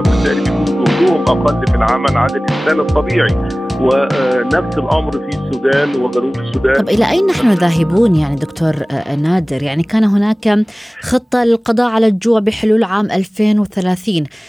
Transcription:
<<
  \new Staff \with { instrumentName = "Ambient pad" } { \time 4/4 \key bes \major \tempo 4 = 74 << { <c'' d'''>1~ | <c'' d'''>1 | <c'' ees'''>1~ | <c'' ees'''>1 | } \\ { g''1~ | g''1 | bes''1 | a''1 | } >> }
  \new Staff \with { instrumentName = "Tine electric piano" } { \time 4/4 \key bes \major <g c' d' f' bes'>8. <g c' d' f' bes'>8. <g c' d' f' bes'>16 r8 <g c' d' f' bes'>4 <g c' d' f' bes'>8. | <g c' d' f' bes'>8. <g c' d' f' bes'>8. <g c' d' f' bes'>16 r8 <g c' d' f' bes'>4 <g c' d' f' bes'>8. | <g c' d' ees' bes'>8. <g c' d' ees' bes'>8. <g c' d' ees' bes'>16 r8 <g c' d' ees' bes'>4 <g c' d' ees' bes'>8. | <g c' d' ees' bes'>8. <g c' d' ees' bes'>8. <g c' d' ees' bes'>16 r8 <g c' d' ees' bes'>4 <g c' d' ees' bes'>8. | }
  \new Staff \with { instrumentName = "Slap bass" } { \clef bass \time 4/4 \key bes \major bes,,16 r16 bes,,16 r8. bes,,8 bes,,16 r16 g,,16 r4 bes,16 | bes,,16 r16 bes,,16 r8. bes,,8 bes,,16 r16 g,,16 r4 bes,16 | c,16 r16 c,16 r8. c,8 c,16 r16 bes,,16 r4 g,,16 | c,16 r16 c,16 r8. c,8 c,16 r8 c,4~ c,16 | }
  \new DrumStaff \with { instrumentName = "Drums" } \drummode { \time 4/4 <cymc hh bd>16 hh16 hh16 hh16 <hh sn>16 hh16 hh16 hh16 <hh bd>16 hh16 hh16 hh16 <hh sn>16 hh16 <hh bd>16 hh16 | <hh bd>16 hh16 hh16 hh16 <hh sn>16 hh16 hh16 hh16 <hh bd>16 hh16 hh16 hh16 <hh sn>16 hh16 hh16 hh16 | <hh bd>16 hh16 hh16 hh16 <hh sn>16 hh16 hh16 hh16 <hh bd>16 hh16 hh16 hh16 <hh sn>16 hh16 <hh bd>16 hh16 | <hh bd>16 hh16 hh16 hh16 <hh sn>16 hh16 hh16 hh16 <hh bd>16 hh16 hh16 hh16 <hh sn>16 hh16 hh16 hh16 | }
>>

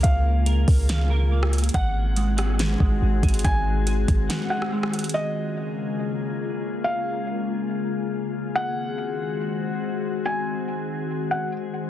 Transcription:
<<
  \new Staff \with { instrumentName = "Felt piano" } { \time 4/4 \key des \major \tempo 4 = 141 f''1 | ges''1 | aes''2~ aes''8 ges''8 r4 | ees''1 |
f''1 | ges''1 | aes''2~ aes''8 ges''8 r4 | }
  \new Staff \with { instrumentName = "Clean electric guitar" } { \time 4/4 \key des \major <bes bes' f''>4 bes'4 f''8 bes'8 bes4 | ges''4 aes8 ges''8 aes'8 aes4 aes'8~ | aes'4 aes'4 ges''8 aes'8 aes4 | r1 |
r1 | r1 | r1 | }
  \new Staff \with { instrumentName = "Ambient pad" } { \time 4/4 \key des \major << { <aes aes'>1 | <aes aes'>1~ | <aes aes'>1 | <aes aes'>1~ |
<aes aes'>1~ | <aes aes'>1~ | <aes aes'>1 | } \\ { <des bes f'>1 | <ees c' ges'>1~ | <ees c' ges'>1 | <des bes f'>1~ |
<des bes f'>1 | <ees c' ges'>1~ | <ees c' ges'>1 | } >> }
  \new Staff \with { instrumentName = "808-style bass" } { \clef bass \time 4/4 \key des \major des,4. des,2~ des,8 | aes,,2~ aes,,8 aes,,8 aes,,8 aes,,8 | aes,,4. aes,,8 r2 | r1 |
r1 | r1 | r1 | }
  \new DrumStaff \with { instrumentName = "Drums" } \drummode { \time 4/4 <hh bd>4 hh8 <hho bd>8 <hh sn>4 r16 ss16 hh32 hh32 hh32 hh32 | <hh bd>4 hh8 <hh ss>8 <hh sn>8 bd8 r8 <hh bd>32 hh32 hh32 hh32 | <hh bd>4 hh8 <hh bd>8 <hh sn>8. ss16 r16 ss16 hh32 hh32 hh32 hh32 | r4 r4 r4 r4 |
r4 r4 r4 r4 | r4 r4 r4 r4 | r4 r4 r4 r4 | }
>>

